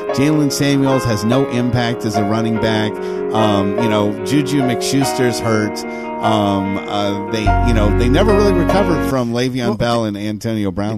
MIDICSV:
0, 0, Header, 1, 7, 480
1, 0, Start_track
1, 0, Tempo, 819672
1, 47, Time_signature, 6, 3, 24, 8
1, 5334, End_track
2, 0, Start_track
2, 0, Title_t, "Grand piano"
2, 0, Program_c, 0, 0
2, 54, Note_on_c, 0, 73, 63
2, 66, Note_on_c, 0, 68, 52
2, 465, Note_off_c, 0, 73, 0
2, 472, Note_off_c, 0, 68, 0
2, 501, Note_on_c, 0, 70, 49
2, 532, Note_on_c, 0, 72, 65
2, 534, Note_off_c, 0, 70, 0
2, 544, Note_on_c, 0, 68, 48
2, 759, Note_off_c, 0, 68, 0
2, 772, Note_on_c, 0, 73, 68
2, 776, Note_off_c, 0, 72, 0
2, 782, Note_on_c, 0, 68, 50
2, 1229, Note_off_c, 0, 68, 0
2, 1255, Note_on_c, 0, 77, 67
2, 1259, Note_off_c, 0, 73, 0
2, 1268, Note_on_c, 0, 73, 55
2, 1951, Note_off_c, 0, 73, 0
2, 1974, Note_on_c, 0, 75, 64
2, 1984, Note_on_c, 0, 72, 51
2, 1990, Note_off_c, 0, 77, 0
2, 2197, Note_off_c, 0, 72, 0
2, 2213, Note_on_c, 0, 73, 63
2, 2216, Note_off_c, 0, 75, 0
2, 2225, Note_on_c, 0, 70, 54
2, 2670, Note_off_c, 0, 70, 0
2, 2693, Note_on_c, 0, 77, 63
2, 2701, Note_off_c, 0, 73, 0
2, 2710, Note_on_c, 0, 73, 48
2, 2920, Note_off_c, 0, 73, 0
2, 2935, Note_off_c, 0, 77, 0
2, 2936, Note_on_c, 0, 78, 61
2, 2949, Note_on_c, 0, 75, 49
2, 3654, Note_on_c, 0, 77, 67
2, 3667, Note_on_c, 0, 70, 50
2, 3866, Note_off_c, 0, 78, 0
2, 3873, Note_off_c, 0, 75, 0
2, 4353, Note_off_c, 0, 70, 0
2, 4362, Note_off_c, 0, 77, 0
2, 4371, Note_on_c, 0, 77, 79
2, 4386, Note_on_c, 0, 70, 54
2, 4852, Note_on_c, 0, 75, 73
2, 4863, Note_off_c, 0, 77, 0
2, 5072, Note_off_c, 0, 75, 0
2, 5073, Note_off_c, 0, 70, 0
2, 5090, Note_on_c, 0, 73, 86
2, 5106, Note_on_c, 0, 70, 61
2, 5334, Note_off_c, 0, 70, 0
2, 5334, Note_off_c, 0, 73, 0
2, 5334, End_track
3, 0, Start_track
3, 0, Title_t, "Cello"
3, 0, Program_c, 1, 42
3, 4368, Note_on_c, 1, 61, 79
3, 5334, Note_off_c, 1, 61, 0
3, 5334, End_track
4, 0, Start_track
4, 0, Title_t, "Steel-string acoustic guitar"
4, 0, Program_c, 2, 25
4, 5093, Note_on_c, 2, 58, 61
4, 5334, Note_off_c, 2, 58, 0
4, 5334, End_track
5, 0, Start_track
5, 0, Title_t, "Clean electric guitar"
5, 0, Program_c, 3, 27
5, 0, Note_on_c, 3, 56, 37
5, 44, Note_on_c, 3, 49, 56
5, 165, Note_off_c, 3, 56, 0
5, 167, Note_on_c, 3, 56, 37
5, 285, Note_off_c, 3, 49, 0
5, 288, Note_on_c, 3, 53, 46
5, 414, Note_on_c, 3, 44, 46
5, 525, Note_off_c, 3, 53, 0
5, 532, Note_on_c, 3, 53, 44
5, 652, Note_off_c, 3, 56, 0
5, 654, Note_on_c, 3, 56, 42
5, 765, Note_on_c, 3, 49, 54
5, 770, Note_off_c, 3, 44, 0
5, 880, Note_off_c, 3, 56, 0
5, 887, Note_on_c, 3, 56, 45
5, 1001, Note_off_c, 3, 53, 0
5, 1005, Note_off_c, 3, 49, 0
5, 1008, Note_on_c, 3, 53, 41
5, 1128, Note_on_c, 3, 44, 44
5, 1243, Note_off_c, 3, 53, 0
5, 1250, Note_on_c, 3, 53, 44
5, 1365, Note_off_c, 3, 56, 0
5, 1374, Note_on_c, 3, 56, 42
5, 1457, Note_off_c, 3, 44, 0
5, 1458, Note_off_c, 3, 53, 0
5, 1487, Note_on_c, 3, 49, 50
5, 1489, Note_off_c, 3, 56, 0
5, 1493, Note_on_c, 3, 54, 43
5, 1495, Note_on_c, 3, 56, 46
5, 1499, Note_on_c, 3, 70, 53
5, 1609, Note_off_c, 3, 56, 0
5, 1617, Note_on_c, 3, 56, 44
5, 1725, Note_off_c, 3, 49, 0
5, 1731, Note_off_c, 3, 54, 0
5, 1733, Note_on_c, 3, 54, 51
5, 1854, Note_on_c, 3, 49, 50
5, 1969, Note_off_c, 3, 49, 0
5, 1973, Note_off_c, 3, 54, 0
5, 1975, Note_on_c, 3, 54, 38
5, 2090, Note_off_c, 3, 56, 0
5, 2098, Note_on_c, 3, 56, 46
5, 2215, Note_on_c, 3, 49, 56
5, 2330, Note_off_c, 3, 56, 0
5, 2339, Note_on_c, 3, 56, 38
5, 2445, Note_off_c, 3, 54, 0
5, 2448, Note_on_c, 3, 54, 49
5, 2449, Note_off_c, 3, 49, 0
5, 2567, Note_on_c, 3, 49, 44
5, 2685, Note_off_c, 3, 49, 0
5, 2691, Note_off_c, 3, 54, 0
5, 2694, Note_on_c, 3, 54, 45
5, 2809, Note_off_c, 3, 56, 0
5, 2816, Note_on_c, 3, 56, 38
5, 2928, Note_off_c, 3, 54, 0
5, 2929, Note_off_c, 3, 56, 0
5, 2931, Note_on_c, 3, 51, 52
5, 2935, Note_on_c, 3, 58, 48
5, 2939, Note_on_c, 3, 63, 49
5, 2942, Note_off_c, 3, 70, 0
5, 2944, Note_on_c, 3, 66, 46
5, 3044, Note_off_c, 3, 63, 0
5, 3051, Note_on_c, 3, 63, 44
5, 3162, Note_off_c, 3, 58, 0
5, 3169, Note_on_c, 3, 58, 51
5, 3294, Note_on_c, 3, 46, 48
5, 3405, Note_off_c, 3, 58, 0
5, 3412, Note_on_c, 3, 58, 41
5, 3527, Note_off_c, 3, 63, 0
5, 3537, Note_on_c, 3, 63, 42
5, 3643, Note_off_c, 3, 51, 0
5, 3648, Note_off_c, 3, 46, 0
5, 3650, Note_on_c, 3, 51, 52
5, 3770, Note_off_c, 3, 63, 0
5, 3779, Note_on_c, 3, 63, 42
5, 3888, Note_off_c, 3, 58, 0
5, 3894, Note_on_c, 3, 58, 40
5, 4016, Note_on_c, 3, 46, 42
5, 4127, Note_off_c, 3, 51, 0
5, 4139, Note_on_c, 3, 51, 44
5, 4251, Note_off_c, 3, 51, 0
5, 4262, Note_on_c, 3, 53, 41
5, 4341, Note_off_c, 3, 58, 0
5, 4343, Note_off_c, 3, 63, 0
5, 4345, Note_off_c, 3, 66, 0
5, 4370, Note_off_c, 3, 46, 0
5, 4373, Note_off_c, 3, 53, 0
5, 4377, Note_on_c, 3, 42, 63
5, 4381, Note_on_c, 3, 65, 60
5, 4616, Note_on_c, 3, 54, 55
5, 4860, Note_on_c, 3, 61, 42
5, 5094, Note_off_c, 3, 65, 0
5, 5097, Note_on_c, 3, 65, 55
5, 5334, Note_off_c, 3, 42, 0
5, 5334, Note_off_c, 3, 54, 0
5, 5334, Note_off_c, 3, 61, 0
5, 5334, Note_off_c, 3, 65, 0
5, 5334, End_track
6, 0, Start_track
6, 0, Title_t, "String section"
6, 0, Program_c, 4, 48
6, 4373, Note_on_c, 4, 58, 53
6, 4377, Note_on_c, 4, 49, 57
6, 4379, Note_on_c, 4, 54, 53
6, 5334, Note_off_c, 4, 49, 0
6, 5334, Note_off_c, 4, 54, 0
6, 5334, Note_off_c, 4, 58, 0
6, 5334, End_track
7, 0, Start_track
7, 0, Title_t, "Fretless electric bass"
7, 0, Program_c, 5, 35
7, 4365, Note_on_c, 5, 30, 64
7, 5334, Note_off_c, 5, 30, 0
7, 5334, End_track
0, 0, End_of_file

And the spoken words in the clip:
Jaylen Samuels has no impact as a running back. Um, you know, JuJu Smith-Schuster's hurt. Um, uh, they, you know, they never really recovered from Le'Veon Bell and Antonio Brown